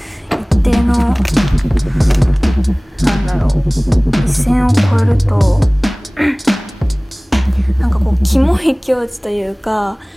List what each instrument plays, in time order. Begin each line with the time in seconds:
0.51 wobble bass C2, kick, closed hi-hat
0.73 snare, closed hi-hat
0.94 closed hi-hat
1.28 wobble bass G1, closed hi-hat
1.34 snare, closed hi-hat
1.37 closed hi-hat
1.58 closed hi-hat
1.71 kick
1.79 closed hi-hat
2.00 kick, open hi-hat
2.22 kick, closed hi-hat
2.43 wobble bass C2, snare, closed hi-hat
2.64 closed hi-hat
2.98 wobble bass G1, closed hi-hat
3.04 snare, closed hi-hat
3.07 closed hi-hat
3.28 closed hi-hat
3.41 kick
3.50 closed hi-hat
3.71 open hi-hat
3.92 wobble bass G1, kick, closed hi-hat
4.13 snare, closed hi-hat
4.35 closed hi-hat
4.69 wobble bass G2, closed hi-hat
4.74 snare, closed hi-hat
4.77 closed hi-hat
4.98 closed hi-hat
5.11 kick
5.20 closed hi-hat
5.41 kick, open hi-hat
5.62 kick, closed hi-hat
5.84 snare, closed hi-hat
6.05 closed hi-hat
6.39 closed hi-hat
6.45 snare, closed hi-hat
6.47 closed hi-hat
6.69 closed hi-hat
6.81 kick
6.90 closed hi-hat
7.11 open hi-hat
7.32 wobble bass C2, snare